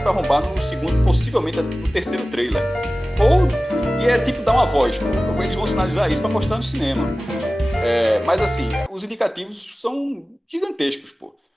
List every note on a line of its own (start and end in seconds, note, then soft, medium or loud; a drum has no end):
0.00 0.40 F1 medium
0.00 0.53 A4 medium
0.00 0.25 F5 medium
0.23 0.53 D5 medium
0.23 hi-hat pedal medium
0.23 ride medium
0.42 0.54 D#2 medium
0.42 ride soft
0.55 0.86 C2 medium
0.55 1.18 A4 medium
0.55 1.06 D#5 medium
0.55 kick soft
0.55 ride medium
0.87 1.19 A#1 medium
0.87 1.06 A3 medium
0.87 1.06 C4 soft
0.87 1.06 D#4 medium
0.87 1.07 G4 medium
0.87 hi-hat pedal soft
0.87 ride medium
1.08 ride soft
1.20 1.82 A1 medium
1.20 kick soft
1.20 ride medium
1.52 1.71 A3 soft
1.52 1.71 C4 soft
1.52 1.71 D#4 soft
1.52 1.72 G4 medium
1.52 hi-hat pedal medium
1.52 ride medium
1.72 ride soft
1.85 2.47 D2 medium
1.85 kick soft
1.85 ride medium
2.05 2.17 A3 medium
2.05 2.17 C4 medium
2.05 2.18 D4 soft
2.05 2.18 F#4 medium
2.18 hi-hat pedal soft
2.18 ride medium
2.38 ride soft
2.51 2.81 G1 medium
2.51 2.74 A#4 medium
2.51 2.72 D5 medium
2.51 kick soft
2.51 ride medium
2.75 3.18 A#4 medium
2.75 3.19 F5 medium
2.83 3.15 F1 medium
2.83 hi-hat pedal medium
2.83 ride medium
3.04 ride soft
3.16 3.47 A#1 medium
3.16 3.79 A#4 medium
3.16 3.32 D5 medium
3.16 kick soft
3.16 ride medium
3.31 3.36 B4 medium
3.39 3.44 C5 medium
3.49 3.79 C#2 medium
3.49 hi-hat pedal medium
3.49 ride medium
3.53 3.81 D5 medium
3.70 4.12 G3 medium
3.70 4.12 A#3 medium
3.70 4.13 D4 medium
3.70 4.13 E4 medium
3.70 ride soft
3.82 4.31 C2 medium
3.82 4.45 A#4 medium
3.82 kick soft
3.82 ride medium
3.86 4.14 E5 medium
4.15 4.47 D5 medium
4.15 hi-hat pedal soft
4.15 ride medium
4.35 muted upright bass stroke soft
4.35 ride soft
4.47 5.09 G1 medium
4.47 5.10 A#4 medium
4.47 4.79 E5 medium
4.47 kick soft
4.47 ride medium
4.80 5.00 C5 medium
4.80 hi-hat pedal medium
4.80 ride medium
5.00 5.42 G3 medium
5.00 5.43 A3 medium
5.00 5.43 C4 medium
5.00 5.43 D#4 medium
5.00 ride soft
5.05 5.15 D5 medium
5.13 5.74 F1 medium
5.13 kick soft
5.13 ride medium
5.17 5.35 A4 medium
5.17 5.35 D#5 medium
5.36 5.95 A4 medium
5.36 5.96 F5 medium
5.45 hi-hat pedal medium
5.45 ride medium
5.64 5.76 G3 medium
5.64 5.76 A3 medium
5.64 5.76 C4 medium
5.64 5.77 D#4 medium
5.64 ride soft
5.78 6.08 C2 medium
5.78 kick soft
5.78 ride medium
6.09 6.41 G2 medium
6.09 6.42 G3 medium
6.09 6.42 A3 medium
6.09 6.43 C4 medium
6.09 6.43 D4 medium
6.09 hi-hat pedal medium
6.09 ride medium
6.31 ride soft
6.42 7.05 C2 medium
6.42 kick soft
6.42 ride medium
6.75 hi-hat pedal medium
6.75 ride medium
6.95 7.06 G3 medium
6.95 7.07 A#3 medium
6.95 7.07 D4 medium
6.95 7.07 E4 medium
6.95 ride soft
7.08 7.70 E2 medium
7.18 snare medium
7.28 7.42 E4 soft
7.28 7.41 C5 medium
7.28 snare medium
7.39 7.75 D5 medium
7.39 snare soft
7.39 hi-hat pedal medium
7.45 7.73 G4 medium
7.59 kick medium
7.59 crash medium
7.73 8.35 F2 medium
7.73 8.05 A4 medium
7.73 8.04 F5 medium
7.73 kick soft
8.05 8.36 D#5 medium
8.05 hi-hat pedal medium
8.05 ride medium
8.09 8.38 G4 medium
8.25 ride soft
8.37 8.86 C2 medium
8.37 8.72 F5 loud
8.37 kick soft
8.37 ride medium
8.42 8.70 A4 medium
8.57 ride soft
8.70 8.86 G5 loud
8.70 hi-hat pedal medium
8.70 ride medium
8.75 8.86 C5 medium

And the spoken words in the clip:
para arrombar no segundo, possivelmente no terceiro trailer. Ou, e é tipo dar uma voz, eles vão sinalizar isso para mostrar no cinema. É, mas assim, os indicativos são gigantescos, pô.